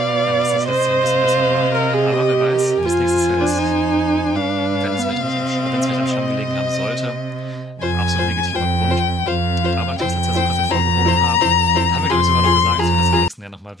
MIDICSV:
0, 0, Header, 1, 5, 480
1, 0, Start_track
1, 0, Key_signature, -3, "minor"
1, 0, Tempo, 724638
1, 446, Time_signature, 3, 2, 24, 8
1, 2372, Tempo, 775194
1, 2852, Tempo, 863309
1, 4772, Tempo, 724638
1, 4773, Key_signature, -4, "minor"
1, 6692, Tempo, 687285
1, 8488, End_track
2, 0, Start_track
2, 0, Title_t, "Violin"
2, 0, Program_c, 0, 40
2, 0, Note_on_c, 0, 71, 61
2, 442, Note_off_c, 0, 71, 0
2, 446, Note_on_c, 0, 75, 56
2, 683, Note_on_c, 0, 77, 64
2, 693, Note_off_c, 0, 75, 0
2, 1411, Note_on_c, 0, 75, 57
2, 1421, Note_off_c, 0, 77, 0
2, 1649, Note_off_c, 0, 75, 0
2, 1653, Note_on_c, 0, 70, 55
2, 1893, Note_on_c, 0, 72, 57
2, 1902, Note_off_c, 0, 70, 0
2, 2857, Note_on_c, 0, 71, 57
2, 2865, Note_off_c, 0, 72, 0
2, 3322, Note_on_c, 0, 75, 54
2, 3330, Note_off_c, 0, 71, 0
2, 4547, Note_off_c, 0, 75, 0
2, 4777, Note_on_c, 0, 80, 79
2, 5265, Note_on_c, 0, 79, 79
2, 5275, Note_off_c, 0, 80, 0
2, 5743, Note_on_c, 0, 77, 80
2, 5753, Note_off_c, 0, 79, 0
2, 6212, Note_off_c, 0, 77, 0
2, 6216, Note_on_c, 0, 79, 92
2, 6693, Note_on_c, 0, 82, 103
2, 6703, Note_off_c, 0, 79, 0
2, 7665, Note_on_c, 0, 84, 101
2, 7676, Note_off_c, 0, 82, 0
2, 8144, Note_on_c, 0, 82, 100
2, 8154, Note_off_c, 0, 84, 0
2, 8488, Note_off_c, 0, 82, 0
2, 8488, End_track
3, 0, Start_track
3, 0, Title_t, "Violin"
3, 0, Program_c, 1, 40
3, 0, Note_on_c, 1, 77, 53
3, 417, Note_off_c, 1, 77, 0
3, 447, Note_on_c, 1, 75, 56
3, 1861, Note_off_c, 1, 75, 0
3, 1885, Note_on_c, 1, 80, 56
3, 2851, Note_on_c, 1, 77, 53
3, 2860, Note_off_c, 1, 80, 0
3, 3828, Note_on_c, 1, 75, 49
3, 3836, Note_off_c, 1, 77, 0
3, 4661, Note_off_c, 1, 75, 0
3, 4776, Note_on_c, 1, 72, 59
3, 4829, Note_off_c, 1, 72, 0
3, 5019, Note_on_c, 1, 72, 53
3, 5072, Note_off_c, 1, 72, 0
3, 5264, Note_on_c, 1, 72, 52
3, 5317, Note_off_c, 1, 72, 0
3, 5496, Note_on_c, 1, 72, 54
3, 5549, Note_off_c, 1, 72, 0
3, 5735, Note_on_c, 1, 72, 56
3, 5788, Note_off_c, 1, 72, 0
3, 5988, Note_on_c, 1, 72, 55
3, 6041, Note_off_c, 1, 72, 0
3, 6229, Note_on_c, 1, 72, 61
3, 6282, Note_off_c, 1, 72, 0
3, 6462, Note_on_c, 1, 72, 57
3, 6515, Note_off_c, 1, 72, 0
3, 6692, Note_on_c, 1, 72, 60
3, 6748, Note_off_c, 1, 72, 0
3, 6945, Note_on_c, 1, 72, 57
3, 7001, Note_off_c, 1, 72, 0
3, 7178, Note_on_c, 1, 72, 61
3, 7234, Note_off_c, 1, 72, 0
3, 7421, Note_on_c, 1, 72, 60
3, 7477, Note_off_c, 1, 72, 0
3, 7660, Note_on_c, 1, 68, 70
3, 7715, Note_off_c, 1, 68, 0
3, 7906, Note_on_c, 1, 68, 64
3, 7962, Note_off_c, 1, 68, 0
3, 8143, Note_on_c, 1, 68, 67
3, 8199, Note_off_c, 1, 68, 0
3, 8380, Note_on_c, 1, 68, 65
3, 8436, Note_off_c, 1, 68, 0
3, 8488, End_track
4, 0, Start_track
4, 0, Title_t, "Viola"
4, 0, Program_c, 2, 41
4, 0, Note_on_c, 2, 74, 79
4, 449, Note_off_c, 2, 74, 0
4, 452, Note_on_c, 2, 72, 88
4, 1149, Note_off_c, 2, 72, 0
4, 1156, Note_on_c, 2, 70, 71
4, 1281, Note_on_c, 2, 68, 66
4, 1291, Note_off_c, 2, 70, 0
4, 1405, Note_on_c, 2, 67, 79
4, 1415, Note_off_c, 2, 68, 0
4, 1890, Note_on_c, 2, 65, 75
4, 1900, Note_off_c, 2, 67, 0
4, 2254, Note_on_c, 2, 62, 64
4, 2264, Note_off_c, 2, 65, 0
4, 2374, Note_on_c, 2, 63, 72
4, 2383, Note_off_c, 2, 62, 0
4, 2849, Note_on_c, 2, 62, 67
4, 2858, Note_off_c, 2, 63, 0
4, 3200, Note_on_c, 2, 59, 58
4, 3209, Note_off_c, 2, 62, 0
4, 3320, Note_on_c, 2, 60, 69
4, 3329, Note_off_c, 2, 59, 0
4, 4305, Note_off_c, 2, 60, 0
4, 4778, Note_on_c, 2, 65, 57
4, 4831, Note_off_c, 2, 65, 0
4, 5020, Note_on_c, 2, 65, 50
4, 5073, Note_off_c, 2, 65, 0
4, 5250, Note_on_c, 2, 65, 55
4, 5303, Note_off_c, 2, 65, 0
4, 5492, Note_on_c, 2, 65, 52
4, 5545, Note_off_c, 2, 65, 0
4, 5731, Note_on_c, 2, 65, 57
4, 5784, Note_off_c, 2, 65, 0
4, 5976, Note_on_c, 2, 65, 55
4, 6029, Note_off_c, 2, 65, 0
4, 6217, Note_on_c, 2, 64, 64
4, 6270, Note_off_c, 2, 64, 0
4, 6450, Note_on_c, 2, 64, 54
4, 6503, Note_off_c, 2, 64, 0
4, 6688, Note_on_c, 2, 64, 56
4, 6743, Note_off_c, 2, 64, 0
4, 6930, Note_on_c, 2, 64, 59
4, 6986, Note_off_c, 2, 64, 0
4, 7181, Note_on_c, 2, 64, 62
4, 7237, Note_off_c, 2, 64, 0
4, 7422, Note_on_c, 2, 64, 60
4, 7478, Note_off_c, 2, 64, 0
4, 7667, Note_on_c, 2, 65, 68
4, 7723, Note_off_c, 2, 65, 0
4, 7915, Note_on_c, 2, 65, 63
4, 7971, Note_off_c, 2, 65, 0
4, 8148, Note_on_c, 2, 65, 63
4, 8204, Note_off_c, 2, 65, 0
4, 8376, Note_on_c, 2, 65, 65
4, 8432, Note_off_c, 2, 65, 0
4, 8488, End_track
5, 0, Start_track
5, 0, Title_t, "Cello"
5, 0, Program_c, 3, 42
5, 0, Note_on_c, 3, 47, 57
5, 444, Note_on_c, 3, 48, 58
5, 454, Note_off_c, 3, 47, 0
5, 1875, Note_off_c, 3, 48, 0
5, 1879, Note_on_c, 3, 41, 58
5, 2848, Note_on_c, 3, 43, 50
5, 2857, Note_off_c, 3, 41, 0
5, 3318, Note_off_c, 3, 43, 0
5, 3321, Note_on_c, 3, 48, 51
5, 4634, Note_off_c, 3, 48, 0
5, 4767, Note_on_c, 3, 41, 68
5, 5200, Note_off_c, 3, 41, 0
5, 5258, Note_on_c, 3, 41, 73
5, 5683, Note_off_c, 3, 41, 0
5, 5741, Note_on_c, 3, 41, 69
5, 6167, Note_off_c, 3, 41, 0
5, 6217, Note_on_c, 3, 41, 70
5, 6636, Note_off_c, 3, 41, 0
5, 6689, Note_on_c, 3, 41, 74
5, 7118, Note_off_c, 3, 41, 0
5, 7176, Note_on_c, 3, 41, 69
5, 7605, Note_off_c, 3, 41, 0
5, 7660, Note_on_c, 3, 41, 83
5, 8081, Note_off_c, 3, 41, 0
5, 8137, Note_on_c, 3, 41, 86
5, 8488, Note_off_c, 3, 41, 0
5, 8488, End_track
0, 0, End_of_file